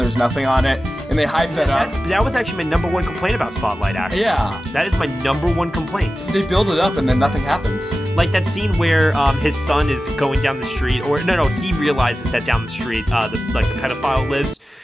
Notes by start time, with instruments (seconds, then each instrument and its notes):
Already playing: nylon-string guitar G2 D3 B3 D4 G4, alto saxophone A4
0.02 upright bass A1, clean electric guitar A4, kick, closed hi-hat, low conga, shekere
0.15 clean electric guitar B4, cross-stick
0.29 nylon-string guitar D4, clean electric guitar A4, closed hi-hat, low conga, shekere
0.44 clean electric guitar B4, closed hi-hat
0.56 upright bass D2, nylon-string guitar D3, alto saxophone E4, clean electric guitar B4, kick, cross-stick, closed hi-hat, shekere
0.84 upright bass D3, nylon-string guitar D4, clean electric guitar G4, closed hi-hat, low conga, shekere
0.98 alto saxophone D4, cross-stick, closed hi-hat
1.10 muted nylon-string guitar stroke, kick, closed hi-hat, shekere
1.25 high conga
1.38 upright bass D2, nylon-string guitar E4, clean electric guitar A4, cross-stick, closed hi-hat, low conga, shekere
1.53 alto saxophone F#4, closed hi-hat
1.66 nylon-string guitar D4, alto saxophone E4, clean electric guitar B4, kick, closed hi-hat, shekere
1.79 alto saxophone D4, clean electric guitar A4, high conga
1.92 upright bass D2, nylon-string guitar A2, alto saxophone E4, clean electric guitar G4, cross-stick, closed hi-hat, shekere
2.07 closed hi-hat
2.20 upright bass D2, alto saxophone E4, kick, closed hi-hat, low conga, shekere
2.34 cross-stick
2.48 nylon-string guitar E4, alto saxophone F#4, clean electric guitar B4, closed hi-hat, low conga, shekere
2.61 clean electric guitar A4, closed hi-hat
2.74 nylon-string guitar E2 E3 G3 B3, upright bass E2, clean electric guitar G4, kick, cross-stick, closed hi-hat, shekere
2.89 clean electric guitar F#4
3.02 upright bass E3, nylon-string guitar B3, clean electric guitar G4, kick, closed hi-hat, shekere
3.15 cross-stick, closed hi-hat
3.29 nylon-string guitar E3, clean electric guitar B4, kick, closed hi-hat, shekere
3.43 high conga
3.56 upright bass E2, nylon-string guitar B3, clean electric guitar B4, cross-stick, closed hi-hat, low conga, shekere
3.69 clean electric guitar A4, closed hi-hat
3.83 nylon-string guitar G3, clean electric guitar B4, kick, closed hi-hat, shekere
3.97 clean electric guitar A4, high conga
4.10 upright bass E2, nylon-string guitar B2, clean electric guitar A4, cross-stick, closed hi-hat, shekere
4.24 clean electric guitar B4, closed hi-hat
4.37 upright bass E2, clean electric guitar A4, kick, closed hi-hat, shekere
4.51 clean electric guitar B4, cross-stick
4.65 nylon-string guitar B3, clean electric guitar A4, closed hi-hat, high conga, low conga, shekere
4.79 clean electric guitar B4, closed hi-hat
4.92 upright bass D2, nylon-string guitar D3 A3 D4, alto saxophone E4, clean electric guitar B4, kick, cross-stick, crash, shekere
5.07 clean electric guitar A4
5.19 nylon-string guitar D4, clean electric guitar G4, closed hi-hat, shekere
5.33 alto saxophone D4, clean electric guitar A4, cross-stick, closed hi-hat, shekere
5.47 nylon-string guitar E4, clean electric guitar G4, kick, closed hi-hat, shekere
5.54 alto saxophone F#4
5.62 alto saxophone E4
5.74 upright bass D3, nylon-string guitar A3 D4, clean electric guitar A4, cross-stick, closed hi-hat, high conga, low conga, shekere
5.87 alto saxophone F#4, closed hi-hat
6.01 nylon-string guitar D4, alto saxophone E4, clean electric guitar B4, kick, closed hi-hat, shekere
6.15 alto saxophone D4, clean electric guitar A4, shekere
6.28 nylon-string guitar E4, clean electric guitar G4, cross-stick, closed hi-hat, high conga, shekere
6.41 upright bass D2, closed hi-hat
6.55 upright bass D3, nylon-string guitar E3, alto saxophone G4, clean electric guitar A4, kick, closed hi-hat, shekere
6.68 cross-stick, shekere
6.82 nylon-string guitar F#3, clean electric guitar B4, closed hi-hat, low conga, shekere
6.96 upright bass A1, alto saxophone A4, muted clean electric guitar stroke, closed hi-hat, high conga, shekere
7.09 upright bass G1, nylon-string guitar G2, clean electric guitar G4, alto saxophone B4, kick, cross-stick, closed hi-hat, shekere
7.25 clean electric guitar F#4, alto saxophone B4, high conga
7.36 nylon-string guitar B3, clean electric guitar G4, kick, closed hi-hat, shekere
7.51 cross-stick, closed hi-hat, shekere
7.64 nylon-string guitar G4, alto saxophone A4, clean electric guitar B4, kick, closed hi-hat, shekere
7.91 upright bass G2, nylon-string guitar D3 D4, clean electric guitar B4, cross-stick, closed hi-hat, high conga, low conga, shekere
8.06 clean electric guitar A4, closed hi-hat
8.19 nylon-string guitar G4, clean electric guitar B4, kick, closed hi-hat, shekere
8.33 clean electric guitar A4, shekere
8.46 nylon-string guitar D4, clean electric guitar A4, cross-stick, closed hi-hat, high conga, shekere
8.59 upright bass G1, clean electric guitar B4, closed hi-hat
8.72 upright bass G2, nylon-string guitar B2, clean electric guitar A4, kick, closed hi-hat, shekere
8.86 clean electric guitar B4, cross-stick, shekere
8.99 nylon-string guitar C#3, clean electric guitar A4, closed hi-hat, low conga, shekere
9.13 upright bass D2, clean electric guitar B4, closed hi-hat, high conga, shekere
9.26 upright bass D2, nylon-string guitar D3, clean electric guitar B4, alto saxophone B4, kick, cross-stick, closed hi-hat, shekere
9.41 clean electric guitar A4, high conga
9.54 nylon-string guitar D4, clean electric guitar G4, closed hi-hat, shekere
9.67 alto saxophone A4, clean electric guitar A4, cross-stick, closed hi-hat, shekere
9.80 nylon-string guitar E4, clean electric guitar G4, kick, closed hi-hat, shekere
10.07 upright bass D3, nylon-string guitar A3 E4, clean electric guitar A4, cross-stick, closed hi-hat, high conga, shekere
10.21 alto saxophone A4, closed hi-hat
10.35 nylon-string guitar E4, clean electric guitar B4, kick, closed hi-hat, shekere
10.49 clean electric guitar A4
10.62 nylon-string guitar E4, clean electric guitar G4, cross-stick, closed hi-hat, high conga, shekere
10.76 upright bass D2, alto saxophone F#4, closed hi-hat
10.89 nylon-string guitar A2 E4, upright bass D3, clean electric guitar A4, kick, closed hi-hat, shekere
11.03 cross-stick, shekere
11.16 alto saxophone F#4, clean electric guitar B4, muted nylon-string guitar stroke, closed hi-hat, low conga, shekere
11.30 upright bass A1, muted clean electric guitar stroke, closed hi-hat, high conga
11.44 nylon-string guitar E2 E3 G3 B3, upright bass E2, clean electric guitar G4, kick, cross-stick, closed hi-hat, shekere
11.57 clean electric guitar F#4, high conga, shekere
11.71 nylon-string guitar G3, clean electric guitar G4, kick, closed hi-hat, low conga, shekere
11.85 cross-stick, closed hi-hat
11.98 nylon-string guitar B3, clean electric guitar B4, kick, closed hi-hat, shekere
12.14 shekere
12.25 nylon-string guitar E3 B3, upright bass E3, clean electric guitar B4, cross-stick, closed hi-hat, high conga, low conga, shekere
12.40 clean electric guitar A4, closed hi-hat
12.53 nylon-string guitar B3, clean electric guitar B4, kick, closed hi-hat, shekere
12.68 clean electric guitar A4, shekere
12.79 nylon-string guitar B3, clean electric guitar A4, cross-stick, closed hi-hat, high conga, shekere
12.94 upright bass E2, clean electric guitar B4, closed hi-hat, shekere
13.06 nylon-string guitar B2 F#4, upright bass E3, muted clean electric guitar stroke, kick, closed hi-hat, shekere
13.21 clean electric guitar B4, cross-stick, shekere
13.35 nylon-string guitar G3, clean electric guitar B4, closed hi-hat, high conga, low conga, shekere
13.48 upright bass B1, clean electric guitar B4, closed hi-hat, high conga, shekere
13.61 upright bass D2, nylon-string guitar D3, brass ensemble A3 D4 E4, alto saxophone B4, clean electric guitar B4, kick, cross-stick, closed hi-hat, shekere
13.75 clean electric guitar A4, high conga
13.89 nylon-string guitar B3, clean electric guitar G4, closed hi-hat, shekere
14.03 nylon-string guitar D4, alto saxophone A4, clean electric guitar A4, cross-stick, closed hi-hat, shekere
14.16 nylon-string guitar E4, clean electric guitar G4, kick, closed hi-hat, shekere
14.43 upright bass D3, nylon-string guitar A3 E4, clean electric guitar A4, cross-stick, closed hi-hat, high conga, low conga, shekere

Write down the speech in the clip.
there's nothing on it, and they hype that That's up. that was actually my number one complaint about Spotlight. Actually, Yeah. that is my number one complaint. They build it up, and then nothing happens. Like that scene where um, his son is going down the street, or no, no, he realizes that down the street, uh, the like the pedophile lives,